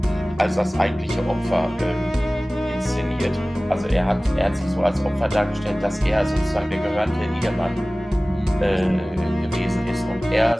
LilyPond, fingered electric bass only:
\new Staff \with { instrumentName = "Fingered electric bass" } { \clef bass \time 6/8 \key ees \minor \tempo 4. = 57 ees,4 ees,8 bes,,4 bes,,8 | b,,4 b,,8 fis,,4 b,,8 | des,4 des,8 aes,,4 des,8 | ees,4 ees,8 bes,,4 des,8 |
ees,4 ees,8 bes,,4 bes,,8 | }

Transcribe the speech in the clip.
als das eigentliche Opfer ähm, inszeniert. Also er hat, er hat sich so als Opfer dargestellt, dass er sozusagen der gehörnte Ehemann Mhm. äh, gewesen ist und er